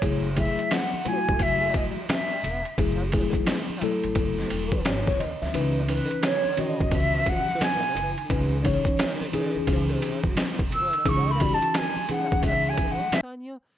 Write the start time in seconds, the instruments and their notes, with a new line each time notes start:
0.02 upright bass F#1, tine electric piano F#3 A3 E4 G#4, kick, ride, maracas
0.24 maracas
0.36 tine electric piano F#3 A3 E4 G#4, flute E5, kick, ride, maracas
0.58 ride, maracas
0.71 flute F#5, snare, hi-hat pedal, ride, maracas
0.94 high conga, maracas
1.05 tine electric piano F#3 A3 E4 F4, flute G#5, ride, low conga, maracas
1.14 tine electric piano F#4
1.28 upright bass A1, kick, maracas
1.39 upright bass F#1, flute E5, kick, ride, high conga, maracas
1.63 maracas
1.74 flute D#5, kick, ride, high conga, maracas
1.97 high conga, maracas
2.09 flute E5, snare, hi-hat pedal, ride, low conga, maracas
2.31 maracas
2.44 upright bass E1, ride, low conga, maracas
2.65 ride, maracas
2.78 upright bass F#1, tine electric piano F#3 A3 E4 G#4, kick, ride, maracas
3.01 maracas
3.12 tine electric piano F#3 A3 E4 G#4, kick, ride, maracas
3.33 kick, ride, maracas
3.46 snare, hi-hat pedal, ride, maracas
3.70 high conga, maracas
3.81 tine electric piano F#3 A3 E4 A4, ride, low conga, maracas
4.04 upright bass A1, ride, maracas
4.15 upright bass F#1, kick, ride, high conga, maracas
4.38 snare, maracas
4.50 upright bass E1, ride, high conga, maracas
4.72 tine electric piano B4, kick, high conga, maracas
4.85 upright bass G#1, tine electric piano C#5, snare, hi-hat pedal, ride, low conga, maracas
5.07 tine electric piano C#5, kick, snare, high conga, maracas
5.19 upright bass D#2, tine electric piano D#5, ride, low conga, maracas
5.41 upright bass D2, tine electric piano E5, snare, maracas
5.53 upright bass C#2, tine electric piano E3 C#4 D#4 B4, ride, maracas
5.76 maracas
5.88 tine electric piano E3 C#4 D#4 B4, flute B4, ride, maracas
6.10 ride, maracas
6.23 flute C#5, snare, hi-hat pedal, ride, maracas
6.46 high conga, maracas
6.57 tine electric piano D#3 C#4 F#4, flute D#5, ride, low conga, maracas
6.63 tine electric piano E3
6.80 upright bass E2, kick, maracas
6.91 upright bass C#2, flute E5, kick, ride, high conga, maracas
7.15 maracas
7.26 flute F#5, kick, ride, high conga, maracas
7.49 high conga, maracas
7.61 flute G#5, snare, hi-hat pedal, ride, low conga, maracas
7.83 maracas
7.95 upright bass F#1, ride, low conga, maracas
8.17 ride, maracas
8.29 upright bass C#2, tine electric piano E3 C#4 D#4 B4, kick, ride, maracas
8.53 maracas
8.63 tine electric piano E3 C#4 D#4 C#5, kick, ride, maracas
8.85 kick, ride, maracas
8.99 snare, hi-hat pedal, ride, maracas
9.21 high conga, maracas
9.32 tine electric piano E3 C#4 D#4 G#4, ride, low conga, maracas
9.55 upright bass E2, maracas
9.67 upright bass C#2, kick, ride, high conga, maracas
9.89 maracas
10.02 ride, high conga, maracas
10.24 kick, high conga, maracas
10.36 snare, hi-hat pedal, ride, low conga, maracas
10.58 kick, maracas
10.70 upright bass F#1, flute E6, ride, low conga, maracas
10.92 ride, maracas
11.05 upright bass C#2, tine electric piano E3 C#4 D#4 G#4, flute C#6, kick, ride, maracas
11.28 flute B5, maracas
11.39 tine electric piano E3 C#4 D#4 F#4, kick, ride, maracas
11.54 flute A5
11.61 ride, maracas
11.74 flute G#5, snare, hi-hat pedal, ride, maracas
11.97 high conga, maracas
12.09 tine electric piano E3 C#4 D#4 G#4, flute F#5, ride, low conga, maracas
12.31 upright bass E2, kick, maracas
12.43 upright bass C#2, flute E5, kick, ride, high conga, maracas
12.66 flute G#5, maracas
12.78 kick, ride, high conga, maracas
12.91 flute F#5
12.99 high conga, maracas
13.12 flute E5, snare, hi-hat pedal, ride, low conga, maracas